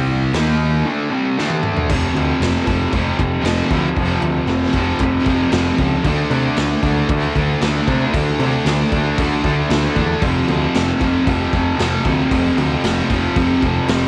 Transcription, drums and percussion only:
0.33 snare, open hi-hat
1.39 snare
1.50 high tom
1.63 mid tom
1.77 floor tom
1.90 kick, crash
2.16 crash
2.42 snare, crash
2.67 kick, crash
2.92 kick, crash
3.19 kick, crash
3.45 snare, crash
3.70 kick, crash
3.96 kick, crash
4.22 crash
4.47 snare, crash
4.73 kick, crash
4.99 kick, crash
5.26 kick, crash
5.52 snare, crash
5.78 kick, crash
6.04 kick, crash
6.31 crash
6.57 snare, crash
6.83 kick, crash
7.09 kick, crash
7.35 kick, crash
7.61 snare, crash
7.87 kick, crash
8.14 kick, crash
8.40 crash
8.66 snare, crash
8.92 kick, crash
9.18 kick, crash
9.44 kick, crash
9.70 snare, crash
9.96 kick, crash
10.22 kick, crash
10.48 crash
10.74 snare, crash
11.01 kick, crash
11.27 kick, crash
11.53 kick, crash
11.79 snare, crash
12.05 kick, crash
12.31 kick, crash
12.58 crash
12.84 snare, crash
13.10 kick, crash
13.36 kick, crash
13.62 kick, crash
13.88 snare, crash

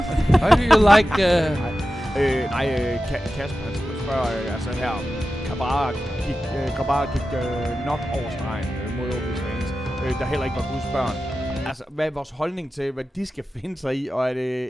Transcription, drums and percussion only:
0.08 mid tom, shaker
0.20 floor tom
0.32 kick, shaker
0.45 shaker
0.57 floor tom, shaker
0.70 shaker
0.81 kick, floor tom, shaker
0.96 shaker
1.07 shaker
1.30 kick, floor tom, shaker
1.43 shaker
1.54 floor tom, shaker
1.67 shaker
1.79 kick, floor tom, shaker
2.04 mid tom, shaker
2.16 floor tom
2.28 kick, shaker
2.42 shaker
2.53 floor tom, shaker
2.66 shaker
2.77 kick, floor tom, shaker
2.91 shaker
3.04 shaker
3.26 kick, snare, floor tom, shaker
3.40 shaker
3.50 floor tom, mid tom, shaker
3.64 shaker
3.75 kick, floor tom, mid tom, shaker
3.89 shaker
4.00 mid tom, shaker
4.12 floor tom, shaker
4.24 kick, snare, shaker
4.37 shaker
4.48 floor tom, shaker
4.61 mid tom, shaker
4.73 kick, floor tom, shaker
4.86 shaker
4.97 shaker
5.21 kick, floor tom, shaker
5.33 shaker
5.45 floor tom, shaker
5.58 shaker
5.70 kick, floor tom, shaker
5.95 mid tom, shaker
6.06 floor tom
6.19 kick, shaker
6.33 shaker
6.44 floor tom, shaker
6.57 shaker
6.67 kick, floor tom, shaker
6.83 shaker
6.93 shaker
7.16 kick, floor tom, shaker
7.30 shaker
7.41 floor tom, shaker
7.54 shaker
7.65 kick, floor tom, shaker
7.90 mid tom, shaker
8.02 floor tom
8.14 kick, shaker
8.27 shaker
8.38 floor tom, shaker
8.51 shaker
8.63 kick, floor tom, shaker
8.76 shaker
8.87 shaker
9.12 kick, floor tom, shaker
9.23 shaker
9.36 floor tom, shaker
9.49 shaker
9.61 kick, floor tom, shaker
9.86 mid tom
9.98 floor tom
10.10 kick, shaker
10.24 shaker
10.35 floor tom, shaker
10.47 shaker
10.59 kick, floor tom, shaker
10.72 shaker
10.84 shaker
10.96 shaker
11.07 kick, snare, floor tom, shaker
11.20 shaker
11.32 floor tom, mid tom
11.44 shaker
11.56 kick, floor tom, mid tom, shaker
11.68 shaker

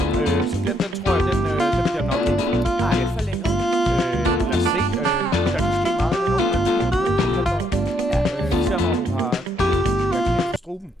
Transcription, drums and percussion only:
0.00 kick
0.13 kick, closed hi-hat
0.26 closed hi-hat
0.41 snare
0.54 closed hi-hat
0.67 closed hi-hat
0.80 snare
1.06 kick, closed hi-hat
1.20 kick, closed hi-hat
1.32 kick, closed hi-hat
1.46 snare, closed hi-hat
1.60 closed hi-hat
1.72 kick, snare, closed hi-hat
1.85 snare
2.11 closed hi-hat
2.26 kick, closed hi-hat
2.39 closed hi-hat
2.53 snare
2.66 kick, closed hi-hat
2.79 closed hi-hat
2.93 snare
3.06 snare
3.19 kick, closed hi-hat
3.33 closed hi-hat
3.45 kick, closed hi-hat
3.59 snare, closed hi-hat
3.73 closed hi-hat
3.85 kick, snare, closed hi-hat
3.99 snare
4.12 closed hi-hat
4.25 kick, closed hi-hat
4.40 kick, closed hi-hat
4.52 closed hi-hat
4.67 snare, closed hi-hat
4.79 open hi-hat
4.93 closed hi-hat
5.06 snare
5.32 snare
5.46 snare
5.58 kick, closed hi-hat
5.71 snare, closed hi-hat
5.85 closed hi-hat
5.98 kick, snare, closed hi-hat
6.12 snare
6.26 closed hi-hat
6.38 closed hi-hat
6.52 kick, closed hi-hat
6.65 closed hi-hat
6.80 snare, closed hi-hat
6.93 kick, closed hi-hat
7.06 closed hi-hat
7.19 snare
7.33 snare, closed hi-hat
7.46 kick, closed hi-hat
7.60 closed hi-hat
7.72 kick, closed hi-hat
7.85 snare, closed hi-hat
7.99 closed hi-hat
8.12 kick, snare, closed hi-hat
8.25 snare
8.51 kick, closed hi-hat
8.66 kick, closed hi-hat
8.78 closed hi-hat
8.93 snare, closed hi-hat
9.06 closed hi-hat
9.19 closed hi-hat
9.32 snare
9.46 closed hi-hat
9.59 kick, closed hi-hat
9.73 kick, closed hi-hat
9.86 kick, closed hi-hat
9.99 snare, closed hi-hat
10.12 closed hi-hat
10.25 kick, snare, closed hi-hat
10.39 snare
10.53 closed hi-hat

